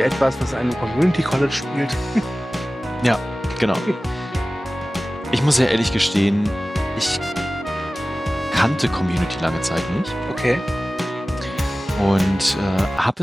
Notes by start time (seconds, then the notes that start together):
Already playing: B3 G#4 A#4
0.08 C#2 C#3 F3 G#3 B3 C#4 G#4, closed hi-hat
0.12 G#4, snare
0.25 G#3 B3 G#4
0.36 F3 B3 C#4 G#4
0.41 D#2 G#4, muted clean electric guitar stroke, kick, closed hi-hat
0.54 B3 C#4 G#4
0.58 G#3
0.68 E1 E2 B2 E3 G#3 B3 E4 G#4, closed hi-hat
0.72 B3 G#4
0.82 B3 E4 G#4
0.87 G#3 B3
1.00 A#1 D#3 E3 G#3 B3 E4 G#4, closed hi-hat
1.30 B1 B2 D#3 F#3 G#3 B3 D#4 F#4, snare, closed hi-hat
1.46 G#3 B3 D#4 F#4
1.62 B2 F#3 B3 D#4 F#4, closed hi-hat
1.77 G#3 B3 D#4 F#4
1.91 B1 B2 F#3 B3 D#4 F#4, kick, open hi-hat, crash
2.21 B1 C#5, open hi-hat
2.53 B1, snare, open hi-hat
2.83 G#1 B2 F#3 D#4 F#4 B4, open hi-hat
2.99 snare
3.11 B1 F#3 B3 D#4 A#4, open hi-hat
3.44 B1, kick, open hi-hat
3.74 B2, snare, open hi-hat
4.04 B2 F#4, kick, open hi-hat
4.32 F#1 F#3 A#3 C#4 F4, kick, open hi-hat
4.36 A#4
4.64 F#1 C#5, open hi-hat
4.81 snare
4.95 F#1, snare, open hi-hat
5.24 D#2 F#3 C#4 F4 A#4 B4, open hi-hat
5.53 F#1 F#3 A#3 A#4, open hi-hat
5.58 C#4
5.85 F#1, kick, open hi-hat
6.15 F#2, snare, open hi-hat
6.45 F#2 C#5, kick, open hi-hat
6.75 F#1 F#3 A#3 C#4 D#4 A#4, kick, open hi-hat
7.05 F#1 F#5, open hi-hat
7.19 F5, snare
7.35 F#1 F5, snare, open hi-hat
7.64 D#4 A#4 D#5, open hi-hat
7.68 D#2 F#3 C#4
7.94 F#3 A#3 D#4 C#5, open hi-hat
7.98 F#1
8.26 F#1, kick, open hi-hat
8.56 F#2, snare, open hi-hat
8.83 F#4, kick, open hi-hat
8.87 F#2
9.15 B1 B2 D#3 F#3 B3 D#4 B4, kick, open hi-hat
9.45 B1 C#5, open hi-hat
9.77 B1, snare, open hi-hat
10.05 G#1 D#3 F#3 B3 D#4 B4, open hi-hat
10.09 B2
10.35 B1 F#3 B3 D#5, open hi-hat
10.40 D#4
10.68 B1, kick, open hi-hat
10.99 B2, snare, open hi-hat
11.26 C2 D#5, kick, open hi-hat
11.41 C#5
11.56 C#2 C#3 F3 G#3 C#4 G#4, kick, crash, ride, shaker
11.86 C#2 F3 G#3 C#4 G#4 A#4, kick, ride, shaker
12.02 G#3 C#4 G#4
12.17 C#2 F3 G#3 C#4 B4, snare, ride, shaker
12.21 G#4
12.47 C#2 F3 G#3 C#4 G#4, ride, shaker
12.52 G#4
12.63 G#3 C#4 G#4
12.76 C#2 F4 C#5, kick, ride, shaker
12.94 G#4